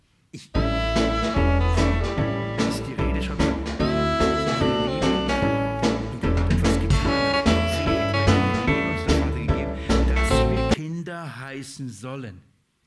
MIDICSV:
0, 0, Header, 1, 6, 480
1, 0, Start_track
1, 0, Tempo, 406504
1, 647, Time_signature, 4, 2, 24, 8
1, 12681, End_track
2, 0, Start_track
2, 0, Title_t, "Hollow-body jazz guitar"
2, 0, Program_c, 0, 26
2, 648, Note_on_c, 0, 52, 48
2, 651, Note_on_c, 0, 55, 51
2, 654, Note_on_c, 0, 61, 52
2, 658, Note_on_c, 0, 69, 58
2, 660, Note_on_c, 0, 64, 53
2, 906, Note_off_c, 0, 52, 0
2, 907, Note_off_c, 0, 55, 0
2, 909, Note_off_c, 0, 61, 0
2, 911, Note_off_c, 0, 69, 0
2, 912, Note_off_c, 0, 64, 0
2, 1126, Note_on_c, 0, 52, 73
2, 1133, Note_on_c, 0, 61, 66
2, 1134, Note_on_c, 0, 55, 71
2, 1136, Note_on_c, 0, 64, 76
2, 1141, Note_on_c, 0, 69, 69
2, 1263, Note_off_c, 0, 52, 0
2, 1267, Note_off_c, 0, 55, 0
2, 1267, Note_off_c, 0, 61, 0
2, 1268, Note_off_c, 0, 64, 0
2, 1271, Note_off_c, 0, 69, 0
2, 1607, Note_on_c, 0, 52, 52
2, 1614, Note_on_c, 0, 55, 58
2, 1617, Note_on_c, 0, 61, 55
2, 1618, Note_on_c, 0, 64, 55
2, 1621, Note_on_c, 0, 69, 59
2, 1866, Note_off_c, 0, 52, 0
2, 1869, Note_off_c, 0, 55, 0
2, 1871, Note_off_c, 0, 61, 0
2, 1871, Note_off_c, 0, 64, 0
2, 1873, Note_off_c, 0, 69, 0
2, 2091, Note_on_c, 0, 52, 67
2, 2098, Note_on_c, 0, 55, 78
2, 2101, Note_on_c, 0, 61, 75
2, 2104, Note_on_c, 0, 64, 74
2, 2108, Note_on_c, 0, 69, 74
2, 2226, Note_off_c, 0, 52, 0
2, 2230, Note_off_c, 0, 55, 0
2, 2231, Note_off_c, 0, 61, 0
2, 2233, Note_off_c, 0, 64, 0
2, 2235, Note_off_c, 0, 69, 0
2, 2568, Note_on_c, 0, 52, 50
2, 2573, Note_on_c, 0, 61, 54
2, 2574, Note_on_c, 0, 55, 52
2, 2577, Note_on_c, 0, 64, 56
2, 2580, Note_on_c, 0, 69, 53
2, 2826, Note_off_c, 0, 52, 0
2, 2829, Note_off_c, 0, 55, 0
2, 2829, Note_off_c, 0, 61, 0
2, 2830, Note_off_c, 0, 64, 0
2, 2832, Note_off_c, 0, 69, 0
2, 3044, Note_on_c, 0, 52, 66
2, 3047, Note_on_c, 0, 55, 70
2, 3051, Note_on_c, 0, 61, 67
2, 3054, Note_on_c, 0, 64, 73
2, 3056, Note_on_c, 0, 69, 74
2, 3182, Note_off_c, 0, 52, 0
2, 3184, Note_off_c, 0, 55, 0
2, 3186, Note_off_c, 0, 61, 0
2, 3187, Note_off_c, 0, 64, 0
2, 3188, Note_off_c, 0, 69, 0
2, 3520, Note_on_c, 0, 52, 56
2, 3526, Note_on_c, 0, 55, 56
2, 3528, Note_on_c, 0, 61, 54
2, 3531, Note_on_c, 0, 64, 58
2, 3536, Note_on_c, 0, 69, 57
2, 3782, Note_off_c, 0, 52, 0
2, 3785, Note_off_c, 0, 55, 0
2, 3786, Note_off_c, 0, 61, 0
2, 3788, Note_off_c, 0, 64, 0
2, 3790, Note_off_c, 0, 69, 0
2, 4004, Note_on_c, 0, 52, 69
2, 4006, Note_on_c, 0, 55, 71
2, 4007, Note_on_c, 0, 61, 79
2, 4011, Note_on_c, 0, 64, 81
2, 4014, Note_on_c, 0, 69, 79
2, 4142, Note_off_c, 0, 52, 0
2, 4144, Note_off_c, 0, 55, 0
2, 4144, Note_off_c, 0, 61, 0
2, 4146, Note_off_c, 0, 64, 0
2, 4147, Note_off_c, 0, 69, 0
2, 4477, Note_on_c, 0, 50, 54
2, 4480, Note_on_c, 0, 57, 54
2, 4486, Note_on_c, 0, 60, 54
2, 4487, Note_on_c, 0, 66, 54
2, 4491, Note_on_c, 0, 69, 55
2, 4741, Note_off_c, 0, 50, 0
2, 4742, Note_off_c, 0, 57, 0
2, 4746, Note_off_c, 0, 60, 0
2, 4746, Note_off_c, 0, 66, 0
2, 4748, Note_off_c, 0, 69, 0
2, 4953, Note_on_c, 0, 50, 66
2, 4958, Note_on_c, 0, 57, 68
2, 4962, Note_on_c, 0, 66, 71
2, 4963, Note_on_c, 0, 60, 67
2, 4966, Note_on_c, 0, 69, 79
2, 5097, Note_off_c, 0, 50, 0
2, 5100, Note_off_c, 0, 57, 0
2, 5102, Note_off_c, 0, 60, 0
2, 5102, Note_off_c, 0, 66, 0
2, 5104, Note_off_c, 0, 69, 0
2, 5441, Note_on_c, 0, 50, 50
2, 5444, Note_on_c, 0, 57, 54
2, 5448, Note_on_c, 0, 66, 57
2, 5449, Note_on_c, 0, 60, 58
2, 5454, Note_on_c, 0, 69, 61
2, 5703, Note_off_c, 0, 50, 0
2, 5704, Note_off_c, 0, 57, 0
2, 5706, Note_off_c, 0, 66, 0
2, 5707, Note_off_c, 0, 60, 0
2, 5710, Note_off_c, 0, 69, 0
2, 5921, Note_on_c, 0, 50, 77
2, 5926, Note_on_c, 0, 57, 72
2, 5932, Note_on_c, 0, 60, 75
2, 5934, Note_on_c, 0, 66, 75
2, 5936, Note_on_c, 0, 69, 81
2, 6062, Note_off_c, 0, 50, 0
2, 6064, Note_off_c, 0, 57, 0
2, 6067, Note_off_c, 0, 60, 0
2, 6068, Note_off_c, 0, 66, 0
2, 6068, Note_off_c, 0, 69, 0
2, 6397, Note_on_c, 0, 52, 51
2, 6402, Note_on_c, 0, 55, 53
2, 6408, Note_on_c, 0, 61, 55
2, 6409, Note_on_c, 0, 64, 53
2, 6411, Note_on_c, 0, 69, 53
2, 6661, Note_off_c, 0, 52, 0
2, 6664, Note_off_c, 0, 55, 0
2, 6666, Note_off_c, 0, 61, 0
2, 6667, Note_off_c, 0, 64, 0
2, 6668, Note_off_c, 0, 69, 0
2, 6875, Note_on_c, 0, 52, 62
2, 6881, Note_on_c, 0, 55, 72
2, 6881, Note_on_c, 0, 61, 70
2, 6885, Note_on_c, 0, 64, 74
2, 6885, Note_on_c, 0, 69, 73
2, 7018, Note_off_c, 0, 52, 0
2, 7021, Note_off_c, 0, 55, 0
2, 7021, Note_off_c, 0, 61, 0
2, 7023, Note_off_c, 0, 64, 0
2, 7024, Note_off_c, 0, 69, 0
2, 7357, Note_on_c, 0, 52, 54
2, 7361, Note_on_c, 0, 55, 50
2, 7363, Note_on_c, 0, 61, 58
2, 7367, Note_on_c, 0, 64, 55
2, 7372, Note_on_c, 0, 69, 60
2, 7621, Note_off_c, 0, 52, 0
2, 7623, Note_off_c, 0, 55, 0
2, 7624, Note_off_c, 0, 61, 0
2, 7626, Note_off_c, 0, 64, 0
2, 7628, Note_off_c, 0, 69, 0
2, 7842, Note_on_c, 0, 52, 64
2, 7845, Note_on_c, 0, 55, 72
2, 7848, Note_on_c, 0, 61, 81
2, 7852, Note_on_c, 0, 64, 78
2, 7853, Note_on_c, 0, 69, 80
2, 7982, Note_off_c, 0, 52, 0
2, 7983, Note_off_c, 0, 55, 0
2, 7985, Note_off_c, 0, 61, 0
2, 7987, Note_off_c, 0, 64, 0
2, 7987, Note_off_c, 0, 69, 0
2, 8323, Note_on_c, 0, 52, 48
2, 8326, Note_on_c, 0, 55, 54
2, 8329, Note_on_c, 0, 64, 56
2, 8332, Note_on_c, 0, 61, 52
2, 8334, Note_on_c, 0, 69, 56
2, 8584, Note_off_c, 0, 52, 0
2, 8586, Note_off_c, 0, 55, 0
2, 8587, Note_off_c, 0, 64, 0
2, 8589, Note_off_c, 0, 61, 0
2, 8589, Note_off_c, 0, 69, 0
2, 8806, Note_on_c, 0, 52, 63
2, 8808, Note_on_c, 0, 55, 74
2, 8811, Note_on_c, 0, 61, 72
2, 8812, Note_on_c, 0, 64, 74
2, 8821, Note_on_c, 0, 69, 85
2, 8944, Note_off_c, 0, 52, 0
2, 8945, Note_off_c, 0, 55, 0
2, 8946, Note_off_c, 0, 61, 0
2, 8947, Note_off_c, 0, 64, 0
2, 8951, Note_off_c, 0, 69, 0
2, 9282, Note_on_c, 0, 52, 52
2, 9284, Note_on_c, 0, 55, 56
2, 9289, Note_on_c, 0, 61, 59
2, 9293, Note_on_c, 0, 64, 58
2, 9296, Note_on_c, 0, 69, 66
2, 9544, Note_off_c, 0, 52, 0
2, 9545, Note_off_c, 0, 55, 0
2, 9547, Note_off_c, 0, 61, 0
2, 9549, Note_off_c, 0, 64, 0
2, 9551, Note_off_c, 0, 69, 0
2, 9766, Note_on_c, 0, 52, 68
2, 9771, Note_on_c, 0, 55, 76
2, 9773, Note_on_c, 0, 61, 79
2, 9773, Note_on_c, 0, 64, 83
2, 9777, Note_on_c, 0, 69, 92
2, 9904, Note_off_c, 0, 52, 0
2, 9906, Note_off_c, 0, 55, 0
2, 9908, Note_off_c, 0, 61, 0
2, 9908, Note_off_c, 0, 64, 0
2, 9909, Note_off_c, 0, 69, 0
2, 10243, Note_on_c, 0, 52, 58
2, 10247, Note_on_c, 0, 55, 58
2, 10250, Note_on_c, 0, 61, 52
2, 10253, Note_on_c, 0, 64, 60
2, 10258, Note_on_c, 0, 69, 59
2, 10505, Note_off_c, 0, 52, 0
2, 10506, Note_off_c, 0, 55, 0
2, 10508, Note_off_c, 0, 61, 0
2, 10509, Note_off_c, 0, 64, 0
2, 10512, Note_off_c, 0, 69, 0
2, 10720, Note_on_c, 0, 52, 70
2, 10720, Note_on_c, 0, 55, 70
2, 10725, Note_on_c, 0, 61, 74
2, 10730, Note_on_c, 0, 64, 70
2, 10733, Note_on_c, 0, 69, 84
2, 10861, Note_off_c, 0, 52, 0
2, 10861, Note_off_c, 0, 55, 0
2, 10864, Note_off_c, 0, 61, 0
2, 10866, Note_off_c, 0, 64, 0
2, 10868, Note_off_c, 0, 69, 0
2, 11197, Note_on_c, 0, 52, 60
2, 11199, Note_on_c, 0, 55, 60
2, 11206, Note_on_c, 0, 61, 59
2, 11209, Note_on_c, 0, 64, 61
2, 11215, Note_on_c, 0, 69, 67
2, 11462, Note_off_c, 0, 52, 0
2, 11463, Note_off_c, 0, 55, 0
2, 11466, Note_off_c, 0, 61, 0
2, 11468, Note_off_c, 0, 64, 0
2, 11471, Note_off_c, 0, 69, 0
2, 11679, Note_on_c, 0, 52, 81
2, 11683, Note_on_c, 0, 55, 73
2, 11686, Note_on_c, 0, 61, 81
2, 11690, Note_on_c, 0, 69, 86
2, 11692, Note_on_c, 0, 64, 78
2, 11821, Note_off_c, 0, 52, 0
2, 11823, Note_off_c, 0, 55, 0
2, 11824, Note_off_c, 0, 61, 0
2, 11827, Note_off_c, 0, 64, 0
2, 11827, Note_off_c, 0, 69, 0
2, 12164, Note_on_c, 0, 50, 56
2, 12166, Note_on_c, 0, 57, 58
2, 12168, Note_on_c, 0, 60, 64
2, 12170, Note_on_c, 0, 66, 56
2, 12177, Note_on_c, 0, 69, 65
2, 12426, Note_off_c, 0, 50, 0
2, 12427, Note_off_c, 0, 57, 0
2, 12428, Note_off_c, 0, 60, 0
2, 12429, Note_off_c, 0, 66, 0
2, 12432, Note_off_c, 0, 69, 0
2, 12645, Note_on_c, 0, 50, 70
2, 12681, Note_off_c, 0, 50, 0
2, 12681, End_track
3, 0, Start_track
3, 0, Title_t, "Tenor saxophone"
3, 0, Program_c, 1, 66
3, 648, Note_on_c, 1, 64, 107
3, 1594, Note_on_c, 1, 61, 88
3, 1611, Note_off_c, 1, 64, 0
3, 1883, Note_off_c, 1, 61, 0
3, 1890, Note_on_c, 1, 59, 81
3, 2071, Note_on_c, 1, 57, 84
3, 2089, Note_off_c, 1, 59, 0
3, 2366, Note_on_c, 1, 55, 77
3, 2384, Note_off_c, 1, 57, 0
3, 3341, Note_off_c, 1, 55, 0
3, 4492, Note_on_c, 1, 64, 112
3, 5449, Note_on_c, 1, 62, 89
3, 5466, Note_off_c, 1, 64, 0
3, 5765, Note_on_c, 1, 60, 82
3, 5783, Note_off_c, 1, 62, 0
3, 5932, Note_off_c, 1, 60, 0
3, 5943, Note_on_c, 1, 62, 87
3, 6222, Note_off_c, 1, 62, 0
3, 6246, Note_on_c, 1, 61, 86
3, 7154, Note_off_c, 1, 61, 0
3, 8175, Note_on_c, 1, 57, 83
3, 8353, Note_on_c, 1, 61, 98
3, 8371, Note_off_c, 1, 57, 0
3, 8649, Note_off_c, 1, 61, 0
3, 8660, Note_on_c, 1, 61, 93
3, 8732, Note_off_c, 1, 61, 0
3, 8827, Note_on_c, 1, 64, 97
3, 9265, Note_off_c, 1, 64, 0
3, 9295, Note_on_c, 1, 64, 99
3, 9579, Note_off_c, 1, 64, 0
3, 9607, Note_on_c, 1, 61, 88
3, 9762, Note_off_c, 1, 61, 0
3, 9776, Note_on_c, 1, 59, 89
3, 10219, Note_off_c, 1, 59, 0
3, 10241, Note_on_c, 1, 57, 80
3, 10691, Note_off_c, 1, 57, 0
3, 11993, Note_on_c, 1, 57, 84
3, 12155, Note_off_c, 1, 57, 0
3, 12169, Note_on_c, 1, 60, 101
3, 12308, Note_off_c, 1, 60, 0
3, 12476, Note_on_c, 1, 60, 90
3, 12663, Note_off_c, 1, 60, 0
3, 12681, End_track
4, 0, Start_track
4, 0, Title_t, "Upright bass"
4, 0, Program_c, 2, 32
4, 649, Note_on_c, 2, 33, 85
4, 1416, Note_off_c, 2, 33, 0
4, 1610, Note_on_c, 2, 28, 78
4, 2377, Note_off_c, 2, 28, 0
4, 2566, Note_on_c, 2, 33, 85
4, 3335, Note_off_c, 2, 33, 0
4, 3527, Note_on_c, 2, 35, 76
4, 3935, Note_off_c, 2, 35, 0
4, 3994, Note_on_c, 2, 37, 82
4, 4408, Note_off_c, 2, 37, 0
4, 4484, Note_on_c, 2, 38, 88
4, 4870, Note_off_c, 2, 38, 0
4, 4958, Note_on_c, 2, 38, 76
4, 5370, Note_off_c, 2, 38, 0
4, 5443, Note_on_c, 2, 36, 80
4, 5853, Note_off_c, 2, 36, 0
4, 5913, Note_on_c, 2, 35, 77
4, 6328, Note_off_c, 2, 35, 0
4, 6403, Note_on_c, 2, 33, 84
4, 7173, Note_off_c, 2, 33, 0
4, 7360, Note_on_c, 2, 28, 73
4, 8131, Note_off_c, 2, 28, 0
4, 8320, Note_on_c, 2, 37, 87
4, 8790, Note_off_c, 2, 37, 0
4, 8803, Note_on_c, 2, 40, 84
4, 9271, Note_off_c, 2, 40, 0
4, 9283, Note_on_c, 2, 43, 82
4, 9751, Note_off_c, 2, 43, 0
4, 9757, Note_on_c, 2, 42, 89
4, 10049, Note_off_c, 2, 42, 0
4, 10241, Note_on_c, 2, 40, 85
4, 10710, Note_off_c, 2, 40, 0
4, 10721, Note_on_c, 2, 38, 82
4, 11191, Note_off_c, 2, 38, 0
4, 11200, Note_on_c, 2, 37, 87
4, 11670, Note_off_c, 2, 37, 0
4, 11679, Note_on_c, 2, 35, 92
4, 12150, Note_off_c, 2, 35, 0
4, 12164, Note_on_c, 2, 33, 87
4, 12633, Note_off_c, 2, 33, 0
4, 12642, Note_on_c, 2, 29, 90
4, 12681, Note_off_c, 2, 29, 0
4, 12681, End_track
5, 0, Start_track
5, 0, Title_t, "Muted upright bass strokes"
5, 10069, Note_on_c, 9, 29, 38
5, 10187, Note_off_c, 9, 29, 0
5, 12681, End_track
6, 0, Start_track
6, 0, Title_t, "Drums"
6, 648, Note_on_c, 9, 25, 48
6, 650, Note_on_c, 9, 36, 31
6, 768, Note_off_c, 9, 36, 0
6, 1129, Note_on_c, 9, 38, 54
6, 1129, Note_on_c, 9, 44, 50
6, 1247, Note_off_c, 9, 38, 0
6, 1247, Note_off_c, 9, 44, 0
6, 1443, Note_on_c, 9, 38, 38
6, 1561, Note_off_c, 9, 38, 0
6, 1612, Note_on_c, 9, 36, 31
6, 1616, Note_off_c, 9, 25, 0
6, 1616, Note_on_c, 9, 25, 47
6, 1730, Note_off_c, 9, 36, 0
6, 2089, Note_on_c, 9, 38, 52
6, 2089, Note_on_c, 9, 44, 61
6, 2207, Note_off_c, 9, 38, 0
6, 2207, Note_off_c, 9, 44, 0
6, 2402, Note_on_c, 9, 38, 36
6, 2520, Note_off_c, 9, 38, 0
6, 2570, Note_off_c, 9, 25, 0
6, 2570, Note_on_c, 9, 25, 46
6, 2570, Note_on_c, 9, 36, 32
6, 2688, Note_off_c, 9, 36, 0
6, 3055, Note_on_c, 9, 38, 55
6, 3055, Note_on_c, 9, 44, 52
6, 3173, Note_off_c, 9, 38, 0
6, 3173, Note_off_c, 9, 44, 0
6, 3529, Note_on_c, 9, 36, 33
6, 3535, Note_off_c, 9, 25, 0
6, 3535, Note_on_c, 9, 25, 48
6, 3647, Note_off_c, 9, 36, 0
6, 4012, Note_on_c, 9, 38, 55
6, 4012, Note_on_c, 9, 44, 50
6, 4130, Note_off_c, 9, 38, 0
6, 4130, Note_off_c, 9, 44, 0
6, 4317, Note_on_c, 9, 38, 38
6, 4435, Note_off_c, 9, 38, 0
6, 4487, Note_on_c, 9, 36, 32
6, 4490, Note_off_c, 9, 25, 0
6, 4490, Note_on_c, 9, 25, 41
6, 4605, Note_off_c, 9, 36, 0
6, 4964, Note_on_c, 9, 38, 51
6, 4964, Note_on_c, 9, 44, 58
6, 5082, Note_off_c, 9, 38, 0
6, 5082, Note_off_c, 9, 44, 0
6, 5274, Note_on_c, 9, 38, 41
6, 5392, Note_off_c, 9, 38, 0
6, 5443, Note_off_c, 9, 25, 0
6, 5443, Note_on_c, 9, 25, 41
6, 5443, Note_on_c, 9, 36, 31
6, 5562, Note_off_c, 9, 36, 0
6, 5924, Note_on_c, 9, 38, 57
6, 5924, Note_on_c, 9, 44, 46
6, 6042, Note_off_c, 9, 38, 0
6, 6042, Note_off_c, 9, 44, 0
6, 6231, Note_on_c, 9, 38, 36
6, 6349, Note_off_c, 9, 38, 0
6, 6404, Note_on_c, 9, 36, 31
6, 6406, Note_off_c, 9, 25, 0
6, 6406, Note_on_c, 9, 25, 41
6, 6522, Note_off_c, 9, 36, 0
6, 6884, Note_on_c, 9, 38, 55
6, 6884, Note_on_c, 9, 44, 59
6, 7002, Note_off_c, 9, 38, 0
6, 7002, Note_off_c, 9, 44, 0
6, 7358, Note_on_c, 9, 48, 40
6, 7476, Note_off_c, 9, 48, 0
6, 7520, Note_on_c, 9, 48, 49
6, 7638, Note_off_c, 9, 48, 0
6, 7679, Note_on_c, 9, 48, 72
6, 7797, Note_off_c, 9, 48, 0
6, 7843, Note_on_c, 9, 38, 56
6, 7843, Note_on_c, 9, 44, 57
6, 7961, Note_off_c, 9, 38, 0
6, 7961, Note_off_c, 9, 44, 0
6, 8149, Note_on_c, 9, 49, 66
6, 8152, Note_on_c, 9, 36, 69
6, 8267, Note_off_c, 9, 49, 0
6, 8270, Note_off_c, 9, 36, 0
6, 8321, Note_off_c, 9, 25, 0
6, 8321, Note_on_c, 9, 25, 45
6, 8324, Note_on_c, 9, 36, 32
6, 8442, Note_off_c, 9, 36, 0
6, 8805, Note_on_c, 9, 38, 70
6, 8805, Note_on_c, 9, 44, 61
6, 8923, Note_off_c, 9, 38, 0
6, 8923, Note_off_c, 9, 44, 0
6, 9111, Note_on_c, 9, 38, 42
6, 9229, Note_off_c, 9, 38, 0
6, 9281, Note_off_c, 9, 25, 0
6, 9281, Note_on_c, 9, 25, 48
6, 9284, Note_on_c, 9, 36, 34
6, 9402, Note_off_c, 9, 36, 0
6, 9763, Note_on_c, 9, 38, 70
6, 9763, Note_on_c, 9, 44, 54
6, 9881, Note_off_c, 9, 38, 0
6, 9881, Note_off_c, 9, 44, 0
6, 10076, Note_on_c, 9, 38, 38
6, 10194, Note_off_c, 9, 38, 0
6, 10246, Note_on_c, 9, 36, 31
6, 10247, Note_off_c, 9, 25, 0
6, 10247, Note_on_c, 9, 25, 41
6, 10364, Note_off_c, 9, 36, 0
6, 10727, Note_on_c, 9, 38, 66
6, 10727, Note_on_c, 9, 44, 63
6, 10846, Note_off_c, 9, 38, 0
6, 10846, Note_off_c, 9, 44, 0
6, 11205, Note_on_c, 9, 36, 33
6, 11207, Note_off_c, 9, 25, 0
6, 11207, Note_on_c, 9, 25, 45
6, 11323, Note_off_c, 9, 36, 0
6, 11685, Note_on_c, 9, 38, 67
6, 11685, Note_on_c, 9, 44, 54
6, 11803, Note_off_c, 9, 38, 0
6, 11803, Note_off_c, 9, 44, 0
6, 11995, Note_on_c, 9, 38, 39
6, 12113, Note_off_c, 9, 38, 0
6, 12166, Note_on_c, 9, 36, 31
6, 12167, Note_off_c, 9, 25, 0
6, 12167, Note_on_c, 9, 25, 47
6, 12284, Note_off_c, 9, 36, 0
6, 12644, Note_on_c, 9, 38, 63
6, 12644, Note_on_c, 9, 44, 57
6, 12681, Note_off_c, 9, 25, 0
6, 12681, Note_off_c, 9, 38, 0
6, 12681, Note_off_c, 9, 44, 0
6, 12681, End_track
0, 0, End_of_file